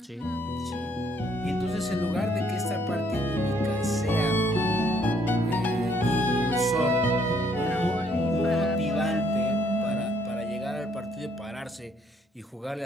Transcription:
0.22 grand piano E2, violin B5
0.47 grand piano B2
0.71 grand piano B3, violin G#5
0.96 grand piano B2
1.19 grand piano B1, cello F#4, violin F#5
1.43 grand piano F#2
1.68 grand piano B3, violin D#5
1.92 grand piano F#2
2.16 grand piano G#2, cello G#4, violin E5
2.40 grand piano G#3, violin F#5
2.64 grand piano B3, cello E4
2.89 grand piano G#3, violin E5
3.13 grand piano C#2, cello G#4, violin D#5
3.36 grand piano G#2, violin C#5
3.60 grand piano G#3, violin C#5
3.84 grand piano G#2
4.08 grand piano A1, cello A4, violin C#6
4.31 grand piano A2
4.55 grand piano F#3, cello F#4, violin A5
4.79 grand piano A2
5.02 grand piano A#1, cello E4, violin G#5
5.27 grand piano A#2, violin F#5
5.52 grand piano F#3, cello F#4, violin A#5
5.64 violin G#5
5.77 grand piano A#2
5.89 violin F#5
6.01 grand piano B1, cello G#4, violin G#5
6.27 grand piano B2
6.52 grand piano B3, cello B4, violin F#5
6.77 grand piano B2, violin E5
7.03 grand piano B1, violin D#5
7.10 violin E5
7.18 violin D#5
7.30 grand piano F#2
7.55 grand piano B3, cello A4, violin F#5
7.83 grand piano F#2
8.10 grand piano E2, cello G#3, violin E5
8.18 grand piano E3
8.25 grand piano B3
8.32 grand piano E4
8.39 grand piano G#4
8.46 grand piano E5

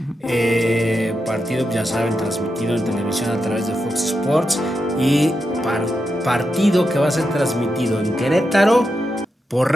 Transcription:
0.23 tine electric piano C4 E4, analog synth pad C5
0.28 analog synth pad F3 D4 E5, tine electric piano F4 A4, synth texture G4 G5, shaker
0.61 shaker
0.80 shaker
0.94 shaker
1.26 shaker
1.45 shaker
1.59 shaker
1.90 tine electric piano C4 E4 F4 A4, shaker
2.11 shaker
2.25 shaker
2.58 shaker
2.77 shaker
2.87 analog synth pad G3 B3 A4 F5, tine electric piano B3 D4
2.92 tine electric piano F4 A4, shaker
3.24 shaker
3.43 shaker
3.57 shaker
3.90 shaker
4.09 shaker
4.23 shaker
4.54 tine electric piano B3 D4 F4, shaker
4.58 tine electric piano A4
4.75 shaker
4.89 shaker
5.22 shaker
5.41 shaker
5.51 analog synth pad F3 D4 C5 E5, tine electric piano C4 E4, shaker
5.56 tine electric piano F4 A4
5.88 shaker
6.06 shaker
6.20 shaker
6.54 shaker
6.73 shaker
6.87 shaker
7.18 tine electric piano C4 E4 F4 A4, shaker
7.38 shaker
7.53 shaker
7.86 shaker
8.05 shaker
8.14 analog synth pad A3 C#4 B4 G5, tine electric piano C#4 E4
8.19 tine electric piano G4 B4, shaker
8.52 shaker
8.70 shaker
8.84 shaker
9.17 shaker

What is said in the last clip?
Eh, partido, ya saben, transmitido en televisión a través de Fox Sports y partido que va a ser transmitido en Querétaro por